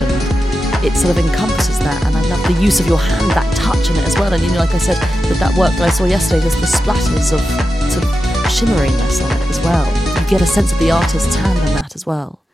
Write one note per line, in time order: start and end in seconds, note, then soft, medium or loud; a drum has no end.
0.00 0.14 C#3 medium
0.00 0.14 F#3 medium
0.00 0.14 A3 medium
0.00 0.14 F#4 loud
0.00 downlifter medium
0.09 0.18 F#1 medium
0.09 0.16 F#3 medium
0.09 0.18 C#4 medium
0.09 0.18 C#5 medium
0.09 kick medium
0.09 open hi-hat loud
0.20 0.29 F#1 medium
0.20 0.30 A3 medium
0.20 1.08 G#4 loud
0.20 1.08 G#5 loud
0.20 closed hi-hat medium
0.20 tambourine medium
0.30 0.40 C#4 medium
0.30 kick loud
0.30 closed hi-hat medium
0.30 tambourine medium
0.41 0.49 C#3 medium
0.41 0.49 F#3 medium
0.41 0.49 A3 loud
0.41 0.49 F#4 medium
0.41 0.51 F#4 medium
0.41 closed hi-hat medium
0.41 tambourine soft
0.52 0.61 F#1 medium
0.52 0.67 C#3 medium
0.52 0.67 F#3 medium
0.52 0.67 A3 medium
0.52 0.59 C#4 medium
0.52 0.67 F#4 medium
0.52 open hi-hat loud
0.62 0.72 F#1 medium
0.62 0.73 A3 loud
0.62 closed hi-hat medium
0.62 tambourine medium
0.74 0.89 C#3 medium
0.74 0.89 F#3 medium
0.74 0.80 F#3 medium
0.74 0.89 A3 medium
0.74 0.89 F#4 medium
0.74 kick loud
0.74 clap loud
0.74 closed hi-hat medium
0.74 tambourine medium
0.84 0.91 A3 medium
0.84 closed hi-hat medium
0.84 tambourine soft
0.95 1.04 C#2 loud
0.95 1.10 C#3 medium
0.95 1.10 F#3 medium
0.95 1.10 A3 medium
0.95 1.05 C#4 loud
0.95 1.10 F#4 medium
0.95 open hi-hat loud
1.05 1.15 F#1 medium
1.05 1.12 F#4 medium
1.05 closed hi-hat medium
1.05 tambourine medium
1.16 1.31 C#3 medium
1.16 1.31 F#3 medium
1.16 1.31 A3 medium
1.16 1.20 C#4 medium
1.16 1.31 F#4 medium
1.16 1.25 C#5 loud
1.16 1.25 C#6 loud
1.16 kick loud
1.16 closed hi-hat medium
1.16 tambourine medium
1.27 1.36 F#4 medium
1.27 1.36 F#5 medium
1.27 closed hi-hat medium
1.27 tambourine soft
1.38 1.47 F#1 medium
1.38 1.44 A3 medium
1.38 1.47 F#4 medium
1.38 1.47 F#5 medium
1.38 open hi-hat loud
1.49 1.58 F#1 medium
1.49 1.58 C#5 loud
1.49 1.58 C#6 medium
1.49 closed hi-hat medium
1.49 tambourine medium
1.59 1.67 C#3 medium
1.59 1.67 F#3 medium
1.59 1.63 F#3 loud
1.59 1.67 A3 medium
1.59 1.68 F#4 medium
1.59 1.67 F#4 medium
1.59 1.68 F#5 medium
1.59 kick loud
1.59 clap loud
1.59 closed hi-hat medium
1.59 tambourine medium
1.70 1.85 C#3 medium
1.70 1.85 F#3 medium
1.70 1.74 A3 medium
1.70 1.85 A3 medium
1.70 1.79 F#4 medium
1.70 1.85 F#4 loud
1.70 1.79 F#5 medium
1.70 closed hi-hat medium
1.70 tambourine soft
1.81 1.90 F#1 loud
1.81 1.91 C#4 loud
1.81 1.90 F#4 medium
1.81 1.90 F#5 medium
1.81 kick medium
1.81 open hi-hat loud
1.91 2.01 F#1 medium
1.91 1.95 F#4 medium
1.91 2.79 B4 loud
1.91 2.79 B5 loud
1.91 closed hi-hat medium
1.91 tambourine medium
2.02 2.09 C#4 loud
2.02 kick loud
2.02 closed hi-hat medium
2.02 tambourine medium
2.13 2.20 C#3 medium
2.13 2.21 F#3 medium
2.13 2.20 A3 medium
2.13 2.17 A3 loud
2.13 2.20 F#4 medium
2.13 closed hi-hat medium
2.13 tambourine soft
2.23 2.33 F#1 medium
2.23 2.39 C#3 medium
2.23 2.39 F#3 medium
2.23 2.30 F#3 medium
2.23 2.39 A3 medium
2.23 2.39 F#4 medium
2.23 open hi-hat loud
2.34 2.43 F#1 medium
2.34 2.44 A3 medium
2.34 closed hi-hat medium
2.34 tambourine medium
2.45 2.60 C#3 medium
2.45 2.60 F#3 medium
2.45 2.60 A3 medium
2.45 2.49 C#4 loud
2.45 2.60 F#4 medium
2.45 kick loud
2.45 clap loud
2.45 closed hi-hat medium
2.45 tambourine medium
2.55 2.60 F#4 medium
2.55 clap soft
2.55 closed hi-hat medium
2.55 tambourine soft
2.66 2.75 C#2 loud
2.66 2.81 C#3 medium
2.66 2.81 F#3 loud
2.66 2.81 A3 medium
2.66 2.76 C#4 medium
2.66 2.81 F#4 medium
2.66 open hi-hat loud
2.77 2.86 F#1 medium
2.77 closed hi-hat medium
2.77 tambourine medium
2.88 3.03 C#3 medium
2.88 3.03 E3 medium
2.88 2.94 E3 loud
2.88 3.03 A3 medium
2.88 3.03 E4 medium
2.88 2.97 C#5 loud
2.88 2.97 C#6 loud
2.88 kick loud
2.88 closed hi-hat medium
2.88 tambourine medium
2.98 3.08 A3 medium
2.98 3.07 E4 medium
2.98 3.08 E5 medium
2.98 closed hi-hat medium
2.98 tambourine soft
3.09 3.18 A1 medium
3.09 3.16 C#4 medium
3.09 3.18 E4 medium
3.09 3.18 E5 medium
3.09 open hi-hat loud
3.20 3.29 A1 medium
3.20 3.30 E4 loud
3.20 3.29 C#5 loud
3.20 3.29 C#6 loud
3.20 closed hi-hat medium
3.20 tambourine medium
3.31 3.38 C#3 medium
3.31 3.38 E3 medium
3.31 3.38 A3 medium
3.31 3.35 C#4 medium
3.31 3.40 E4 medium
3.31 3.38 E4 medium
3.31 3.40 E5 medium
3.31 kick loud
3.31 clap loud
3.31 closed hi-hat medium
3.31 tambourine medium
3.41 3.57 C#3 medium
3.41 3.57 E3 medium
3.41 3.48 A3 medium
3.41 3.57 A3 loud
3.41 3.50 E4 medium
3.41 3.57 E4 medium
3.41 3.50 E5 medium
3.41 closed hi-hat medium
3.41 tambourine soft
3.52 3.61 A1 loud
3.52 3.59 E3 medium
3.52 3.61 E4 medium
3.52 3.61 E5 medium
3.52 kick medium
3.52 open hi-hat loud
3.63 3.72 A1 medium
3.63 3.73 A3 medium
3.63 4.51 B4 loud
3.63 4.51 B5 loud
3.63 closed hi-hat medium
3.63 tambourine medium
3.73 3.83 C#4 medium
3.73 kick loud
3.73 closed hi-hat medium
3.73 tambourine medium
3.84 3.92 C#3 medium
3.84 3.92 E3 medium
3.84 3.92 A3 medium
3.84 3.94 E4 medium
3.84 3.92 E4 medium
3.84 closed hi-hat medium
3.84 tambourine soft
3.95 4.04 A1 medium
3.95 4.10 C#3 medium
3.95 4.10 E3 medium
3.95 4.10 A3 medium
3.95 4.02 C#4 medium
3.95 4.10 E4 medium
3.95 open hi-hat loud
4.06 4.15 A1 medium
4.06 4.16 A3 loud
4.06 closed hi-hat medium
4.06 tambourine medium
4.17 4.32 C#3 medium
4.17 4.23 E3 medium
4.17 4.32 E3 medium
4.17 4.32 A3 medium
4.17 4.32 E4 medium
4.17 kick loud
4.17 clap loud
4.17 closed hi-hat medium
4.17 tambourine medium
4.27 4.34 A3 medium
4.27 closed hi-hat medium
4.27 tambourine soft
4.38 4.47 E2 loud
4.38 4.53 C#3 medium
4.38 4.53 E3 medium
4.38 4.53 A3 medium
4.38 4.48 C#4 loud
4.38 4.53 E4 medium
4.38 open hi-hat loud
4.49 4.58 A1 medium
4.49 4.55 E4 medium
4.49 closed hi-hat medium
4.49 tambourine medium
4.58 4.74 C#3 medium
4.58 4.74 E3 medium
4.58 4.74 A3 medium
4.58 4.63 C#4 medium
4.58 4.74 E4 medium
4.58 4.68 E5 loud
4.58 4.68 E6 loud
4.58 kick loud
4.58 closed hi-hat medium
4.58 tambourine medium
4.70 4.79 A4 medium
4.70 4.79 A5 medium
4.70 closed hi-hat medium
4.70 tambourine soft
4.81 4.90 A1 medium
4.81 4.87 A3 medium
4.81 4.90 A4 medium
4.81 4.90 A5 medium
4.81 open hi-hat loud
4.91 5.01 A1 medium
4.91 5.00 G#5 medium
4.91 5.00 G#6 loud
4.91 closed hi-hat medium
4.91 tambourine medium
5.02 5.10 C#3 medium
5.02 5.10 E3 medium
5.02 5.06 E3 loud
5.02 5.10 A3 medium
5.02 5.10 E4 medium
5.02 5.11 A4 medium
5.02 5.11 A5 medium
5.02 kick loud
5.02 clap loud
5.02 closed hi-hat medium
5.02 tambourine medium
5.12 5.28 C#3 medium
5.12 5.28 E3 medium
5.12 5.28 A3 medium
5.12 5.17 A3 medium
5.12 5.28 E4 medium
5.12 5.22 A4 medium
5.12 5.22 A5 medium
5.12 closed hi-hat medium
5.12 tambourine soft
5.24 5.33 A1 medium
5.24 5.34 C#4 loud
5.24 5.33 A4 medium
5.24 5.33 A5 medium
5.24 kick medium
5.24 open hi-hat loud
5.34 5.43 A1 medium
5.34 5.38 E4 medium
5.34 6.22 A5 loud
5.34 6.22 A6 loud
5.34 closed hi-hat medium
5.34 tambourine medium
5.45 5.52 C#4 loud
5.45 kick loud
5.45 closed hi-hat medium
5.45 tambourine medium
5.55 5.63 C#3 medium
5.55 5.63 E3 medium
5.55 5.60 A3 loud
5.55 5.63 A3 medium
5.55 5.63 E4 medium
5.55 closed hi-hat medium
5.55 tambourine soft
5.66 5.76 A1 medium
5.66 5.82 C#3 medium
5.66 5.82 E3 medium
5.66 5.82 A3 medium
5.66 5.76 C#4 medium
5.66 5.82 E4 medium
5.66 open hi-hat loud
5.77 5.86 A1 medium
5.77 5.84 A4 medium
5.77 closed hi-hat medium
5.77 tambourine medium
5.88 6.03 C#3 medium
5.88 6.03 E3 medium
5.88 6.03 A3 medium
5.88 6.03 E4 medium
5.88 kick loud
5.88 clap loud
5.88 closed hi-hat medium
5.88 tambourine medium
5.98 6.05 A4 loud
5.98 clap soft
5.98 closed hi-hat medium
5.98 tambourine soft
6.09 6.18 A1 loud
6.09 6.25 C#3 medium
6.09 6.16 E3 loud
6.09 6.25 E3 medium
6.09 6.25 A3 medium
6.09 6.25 E4 medium
6.09 open hi-hat loud
6.20 6.29 A1 medium
6.20 closed hi-hat medium
6.20 tambourine medium
6.31 6.46 D3 medium
6.31 6.37 F#3 loud
6.31 6.46 F#3 medium
6.31 6.46 B3 medium
6.31 6.46 F#4 medium
6.31 6.40 F#5 loud
6.31 6.40 F#6 loud
6.31 kick loud
6.31 closed hi-hat medium
6.31 tambourine medium
6.42 6.51 B3 medium
6.42 6.50 B4 medium
6.42 6.51 B5 medium
6.42 closed hi-hat medium
6.42 tambourine soft
6.52 6.61 B1 medium
6.52 6.59 D4 medium
6.52 6.61 B4 medium
6.52 6.61 B5 medium
6.52 open hi-hat loud
6.63 6.72 B1 medium
6.63 6.73 F#4 loud
6.63 6.72 F#5 medium
6.63 6.72 F#6 medium
6.63 closed hi-hat medium
6.63 tambourine medium
6.74 6.81 D3 medium
6.74 6.81 F#3 medium
6.74 6.81 B3 medium
6.74 6.78 D4 medium
6.74 6.81 F#4 medium
6.74 6.83 B4 medium
6.74 6.83 B5 medium
6.74 kick loud
6.74 clap loud
6.74 closed hi-hat medium
6.74 tambourine medium
6.84 7.00 D3 medium
6.84 7.00 F#3 loud
6.84 6.91 B3 medium
6.84 7.00 B3 medium
6.84 7.00 F#4 loud
6.84 6.93 B4 medium
6.84 6.93 B5 medium
6.84 closed hi-hat medium
6.84 tambourine soft
6.95 7.04 B1 loud
6.95 7.02 F#3 medium
6.95 7.04 B4 medium
6.95 7.04 B5 medium
6.95 kick medium
6.95 open hi-hat loud
7.05 7.15 B1 medium
7.05 7.16 B3 medium
7.05 7.94 E5 loud
7.05 7.94 E6 loud
7.05 closed hi-hat medium
7.05 tambourine medium
7.17 7.26 D4 medium
7.17 kick loud
7.17 closed hi-hat medium
7.17 tambourine medium
7.27 7.35 D3 medium
7.27 7.35 F#3 medium
7.27 7.35 B3 medium
7.27 7.37 F#4 medium
7.27 7.35 F#4 medium
7.27 closed hi-hat medium
7.27 tambourine soft
7.38 7.47 B1 medium
7.38 7.53 D3 medium
7.38 7.53 F#3 medium
7.38 7.53 B3 medium
7.38 7.44 D4 medium
7.38 7.53 F#4 medium
7.38 open hi-hat loud
7.49 7.58 B1 medium
7.49 7.58 B3 loud
7.49 closed hi-hat medium
7.49 tambourine medium
7.59 7.75 D3 medium
7.59 7.66 F#3 medium
7.59 7.75 F#3 medium
7.59 7.75 B3 medium
7.59 7.75 F#4 medium
7.59 kick loud
7.59 clap loud
7.59 closed hi-hat medium
7.59 tambourine medium
7.70 7.77 B3 medium
7.70 closed hi-hat medium
7.70 tambourine soft
7.81 7.90 F#1 loud
7.81 7.96 D3 medium
7.81 7.96 F#3 medium
7.81 7.96 B3 medium
7.81 7.91 D4 loud
7.81 7.96 F#4 medium
7.81 open hi-hat loud
7.91 8.01 B1 medium
7.91 7.98 F#4 medium
7.91 closed hi-hat medium
7.91 tambourine medium
8.02 8.18 D3 medium
8.02 8.17 F#3 medium
8.02 8.18 B3 medium
8.02 8.06 D4 medium
8.02 8.17 F#4 medium
8.02 8.11 D5 loud
8.02 8.11 D6 loud
8.02 kick loud
8.02 closed hi-hat medium
8.02 tambourine medium
8.13 8.22 F#4 medium
8.13 8.22 F#5 medium
8.13 closed hi-hat medium
8.13 tambourine soft
8.23 8.33 B1 medium
8.23 8.30 B3 medium
8.23 8.32 F#4 medium
8.23 8.33 F#5 medium
8.23 open hi-hat loud
8.34 8.43 B1 medium
8.34 8.43 D5 loud
8.34 8.43 D6 loud
8.34 closed hi-hat medium
8.34 tambourine medium
8.45 8.53 D3 medium
8.45 8.49 F#3 loud
8.45 8.53 F#3 medium
8.45 8.53 B3 medium
8.45 8.54 F#4 medium
8.45 8.53 F#4 medium
8.45 8.54 F#5 medium
8.45 kick loud
8.45 clap loud
8.45 closed hi-hat medium
8.45 tambourine medium
8.55 8.71 D3 medium
8.55 8.71 F#3 medium
8.55 8.60 B3 medium
8.55 8.71 B3 medium
8.55 8.65 F#4 medium
8.55 8.71 F#4 loud
8.55 8.65 F#5 medium
8.55 closed hi-hat medium
8.55 tambourine soft
8.67 8.76 B1 loud
8.67 8.76 D4 loud
8.67 8.76 F#4 medium
8.67 8.76 F#5 medium
8.67 kick medium
8.67 open hi-hat loud
8.77 8.86 B1 medium
8.77 8.81 F#4 medium
8.77 9.65 C#5 loud
8.77 9.65 C#6 loud
8.77 closed hi-hat medium
8.77 tambourine medium
8.88 8.94 D4 loud
8.88 kick loud
8.88 closed hi-hat medium
8.88 tambourine medium
8.98 9.06 D3 medium
8.98 9.06 F#3 medium
8.98 9.03 B3 loud
8.98 9.06 B3 medium
8.98 9.06 F#4 loud
8.98 closed hi-hat medium
8.98 tambourine soft
9.09 9.18 B1 medium
9.09 9.25 D3 medium
9.09 9.16 F#3 medium
9.09 9.25 F#3 medium
9.09 9.25 B3 medium
9.09 9.25 F#4 medium
9.09 open hi-hat loud
9.20 9.29 B1 medium
9.20 9.30 B3 medium
9.20 closed hi-hat medium
9.20 tambourine medium
9.31 9.46 D3 medium
9.31 9.46 F#3 medium
9.31 9.46 B3 medium
9.31 9.35 D4 loud
9.31 9.46 F#4 medium
9.31 kick loud
9.31 clap loud
9.31 closed hi-hat medium
9.31 tambourine medium
9.42 9.45 F#4 medium
9.42 clap soft
9.42 closed hi-hat medium
9.42 tambourine soft
9.52 9.61 F#1 loud
9.52 9.67 D3 medium
9.52 9.67 F#3 medium
9.52 9.67 B3 medium
9.52 9.62 D4 medium
9.52 9.67 F#4 medium
9.52 open hi-hat loud
9.63 9.72 B1 medium
9.63 closed hi-hat medium
9.63 tambourine medium
9.74 9.80 D#3 loud
9.74 9.89 D#3 medium
9.74 9.89 G#3 medium
9.74 9.89 B3 medium
9.74 9.89 G#4 medium
9.74 9.83 D#5 loud
9.74 9.83 D#6 loud
9.74 kick loud
9.74 closed hi-hat medium
9.74 tambourine medium
9.84 9.94 G#3 medium
9.84 9.93 G#4 medium
9.84 9.93 G#5 medium
9.84 closed hi-hat medium
9.84 tambourine soft
9.95 10.04 G#1 medium
9.95 10.02 B3 medium
9.95 10.04 G#4 medium
9.95 10.04 G#5 medium
9.95 open hi-hat loud
10.06 10.15 G#1 medium
10.06 10.16 D#4 loud
10.06 10.15 D#5 medium
10.06 10.15 D#6 medium
10.06 closed hi-hat medium
10.06 tambourine medium
10.16 10.24 D#3 medium
10.16 10.24 G#3 medium
10.16 10.24 B3 medium
10.16 10.25 G#4 medium
10.16 10.24 G#4 medium
10.16 10.25 G#5 medium
10.16 kick loud
10.16 clap loud
10.16 closed hi-hat medium
10.16 tambourine medium
10.27 10.42 D#3 medium
10.27 10.34 G#3 medium
10.27 10.42 G#3 loud
10.27 10.42 B3 medium
10.27 10.36 G#4 medium
10.27 10.42 G#4 medium
10.27 10.36 G#5 medium
10.27 closed hi-hat medium
10.27 tambourine soft
10.38 10.47 G#1 loud
10.38 10.44 D#3 medium
10.38 10.47 G#4 medium
10.38 10.47 G#5 medium
10.38 kick medium
10.38 open hi-hat loud
10.49 10.58 G#1 medium
10.49 10.58 G#3 medium
10.49 11.37 C#5 loud
10.49 11.37 C#6 loud
10.49 closed hi-hat medium
10.49 tambourine medium
10.59 10.69 B3 medium
10.59 kick loud
10.59 closed hi-hat medium
10.59 tambourine medium
10.70 10.78 D#3 medium
10.70 10.78 G#3 medium
10.70 10.78 B3 medium
10.70 10.80 D#4 medium
10.70 10.78 G#4 medium
10.70 closed hi-hat medium
10.70 tambourine soft
10.81 10.90 G#1 medium
10.81 10.96 D#3 medium
10.81 10.96 G#3 medium
10.81 10.87 B3 medium
10.81 10.96 B3 medium
10.81 10.96 G#4 medium
10.81 open hi-hat loud
10.91 11.01 G#1 medium
10.91 11.01 G#3 loud
10.91 closed hi-hat medium
10.91 tambourine medium
11.02 11.09 D#3 medium
11.02 11.17 D#3 medium
11.02 11.17 G#3 medium
11.02 11.17 B3 medium
11.02 11.17 G#4 medium
11.02 kick loud
11.02 clap loud
11.02 closed hi-hat medium
11.02 tambourine medium
11.13 11.19 G#3 medium
11.13 closed hi-hat medium
11.13 tambourine soft
11.24 11.33 D#2 loud
11.24 11.39 D#3 medium
11.24 11.39 G#3 medium
11.24 11.33 B3 loud
11.24 11.39 B3 medium
11.24 11.39 G#4 medium
11.24 open hi-hat loud
11.34 11.43 G#1 medium
11.34 11.41 D#4 medium
11.34 closed hi-hat medium
11.34 tambourine medium
11.45 11.60 D#3 medium
11.45 11.60 G#3 medium
11.45 11.49 B3 medium
11.45 11.60 B3 medium
11.45 11.60 G#4 medium
11.45 11.54 B4 loud
11.45 11.54 B5 loud
11.45 kick loud
11.45 closed hi-hat medium
11.45 tambourine medium
11.56 11.65 D#4 medium
11.56 11.65 D#5 medium
11.56 closed hi-hat medium
11.56 tambourine soft
11.66 11.76 G#1 medium
11.66 11.73 G#3 medium
11.66 11.75 D#4 medium
11.66 11.76 D#5 medium
11.66 open hi-hat loud
11.77 11.81 G#1 medium
11.77 11.81 G#4 loud
11.77 11.81 G#5 medium
11.77 closed hi-hat medium